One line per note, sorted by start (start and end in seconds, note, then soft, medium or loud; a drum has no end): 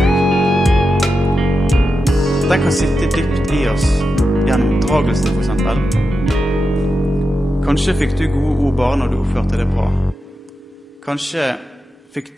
0.00 1.69 F#1 loud
0.00 2.08 F#3 medium
0.00 0.66 A#3 medium
0.00 0.31 C#4 medium
0.00 2.02 C#4 medium
0.00 2.03 F4 medium
0.00 2.05 G#4 medium
0.00 2.06 A#4 medium
0.00 1.34 G#5 loud
0.32 1.01 F4 medium
0.66 1.37 A#3 medium
0.66 kick loud
0.66 closed hi-hat medium
1.00 1.72 F4 medium
1.00 snare loud
1.00 closed hi-hat medium
1.38 2.26 A#3 medium
1.69 2.04 F1 medium
1.69 2.15 F4 medium
1.69 kick medium
1.69 closed hi-hat medium
2.05 2.74 F#1 loud
2.05 3.14 F#3 medium
2.05 4.13 C#4 medium
2.05 4.14 D#4 medium
2.05 kick loud
2.05 closed hi-hat medium
2.05 crash medium
2.10 4.15 G#4 medium
2.10 4.16 A#4 medium
2.26 2.60 C#4 medium
2.41 2.78 D#4 medium
2.41 closed hi-hat soft
2.61 2.96 C#4 medium
2.77 3.45 F1 medium
2.77 3.48 D#4 medium
2.77 closed hi-hat medium
2.97 3.30 C#4 medium
3.11 4.35 F#3 medium
3.11 cross-stick loud
3.11 closed hi-hat medium
3.31 3.64 C#4 soft
3.48 3.80 F#1 medium
3.48 3.83 D#4 medium
3.48 closed hi-hat soft
3.66 3.99 C#4 medium
3.81 4.15 F#1 medium
3.81 6.32 D#4 medium
3.81 kick medium
3.81 closed hi-hat medium
4.00 4.25 C#4 medium
4.15 4.85 G#1 loud
4.15 5.22 G#2 medium
4.15 6.23 C4 medium
4.15 6.24 D#4 medium
4.15 kick medium
4.15 closed hi-hat medium
4.20 6.25 F#4 medium
4.20 6.27 A#4 medium
4.36 4.71 F#3 medium
4.53 4.87 C4 soft
4.53 closed hi-hat soft
4.71 5.05 F#3 soft
4.88 5.90 F#1 medium
4.88 5.58 C4 medium
4.88 closed hi-hat medium
5.06 5.41 F#3 soft
5.23 6.36 G#2 medium
5.23 snare soft
5.23 closed hi-hat medium
5.41 5.76 F#3 soft
5.58 5.93 C4 medium
5.58 closed hi-hat soft
5.58 high tom medium
5.76 6.11 F#3 soft
5.76 mid tom medium
5.92 6.26 F1 medium
5.92 6.29 C4 soft
5.92 closed hi-hat medium
5.92 mid tom medium
6.12 6.26 F#3 soft
6.23 10.11 F#3 medium
6.23 10.03 C#4 medium
6.27 10.10 F#1 medium
6.27 10.14 C#4 medium
6.27 10.07 D#4 medium
6.27 kick medium
6.27 snare medium
6.32 10.17 D#4 medium
6.32 10.12 G#4 medium
6.32 10.19 A#4 medium
6.36 10.16 A#4 medium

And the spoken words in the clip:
deg. Den kan sitte dypt i oss gjennom oppdragelsen, f.eks. Kanskje fikk du gode ord bare når du oppførte deg bra. Kanskje fikk